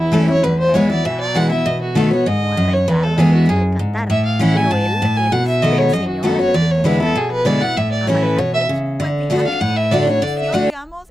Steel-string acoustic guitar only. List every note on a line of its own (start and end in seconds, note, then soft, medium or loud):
0.00 0.40 E2 medium
0.12 0.27 E3 medium
0.12 0.28 A3 medium
0.12 0.28 C#4 medium
0.12 0.27 E4 loud
0.28 0.44 C#4 soft
0.28 0.43 E4 medium
0.44 1.02 E2 medium
0.74 0.89 E3 medium
0.74 0.89 G#3 medium
0.74 0.90 B3 medium
0.74 0.88 E4 medium
0.90 1.05 B3 medium
0.90 1.04 E4 medium
1.05 1.63 B2 medium
1.35 1.50 E3 medium
1.35 1.50 G#3 medium
1.35 1.51 B3 loud
1.35 1.48 E4 loud
1.50 1.66 B3 medium
1.50 1.65 E4 medium
1.66 2.24 B2 medium
1.95 2.11 D#3 medium
1.95 2.11 A3 loud
1.95 2.11 B3 medium
1.95 2.10 F#4 loud
2.11 2.27 B3 soft
2.11 2.26 F#4 medium
2.26 2.55 G#2 medium
2.57 2.86 F#2 medium
2.88 3.46 E2 medium
3.18 3.47 E3 medium
3.18 3.47 G#3 medium
3.18 3.48 B3 medium
3.18 3.48 E4 loud
3.49 3.78 F#2 medium
3.79 4.08 G#2 medium
4.10 4.68 A2 medium
4.39 4.55 E3 medium
4.39 4.55 A3 loud
4.39 4.56 C#4 loud
4.39 4.54 E4 loud
4.55 4.71 C#4 soft
4.55 4.70 E4 medium
4.71 5.00 G#2 medium
5.02 5.31 A2 medium
5.32 5.90 B2 medium
5.62 5.92 D#3 medium
5.62 5.92 A3 medium
5.62 5.92 B3 medium
5.62 5.93 F#4 medium
5.93 6.52 F#2 medium
6.23 6.38 D#3 medium
6.23 6.39 A3 loud
6.23 6.39 B3 loud
6.23 6.38 F#4 loud
6.39 6.55 B3 medium
6.39 6.54 F#4 medium
6.54 7.13 E2 medium
6.84 7.00 D3 medium
6.84 7.00 G#3 loud
6.84 7.00 B3 loud
6.84 6.99 E4 loud
7.00 7.16 B3 medium
7.00 7.15 E4 medium
7.15 7.74 B2 medium
7.45 7.61 D3 medium
7.45 7.61 G#3 medium
7.45 7.62 B3 loud
7.45 7.60 E4 medium
7.61 7.77 B3 medium
7.61 7.76 E4 medium
7.77 8.36 A2 medium
8.07 8.37 E3 medium
8.07 8.37 A3 medium
8.07 8.38 C#4 medium
8.07 8.38 E4 medium
8.38 8.68 B2 medium
8.69 8.98 C#3 medium
9.00 9.29 D3 medium
9.30 9.45 D3 medium
9.30 9.45 A3 medium
9.30 9.46 D4 medium
9.30 9.44 F#4 loud
9.45 9.61 D4 medium
9.45 9.60 F#4 medium
9.61 10.19 A2 medium
9.91 10.06 D3 medium
9.91 10.07 A3 medium
9.91 10.07 D4 loud
9.91 10.06 F#4 loud
10.07 10.23 D4 medium
10.07 10.22 F#4 medium
10.22 10.51 D3 medium
10.52 10.70 D3 medium
10.52 10.70 A3 medium
10.52 10.70 D4 loud
10.52 10.70 F#4 loud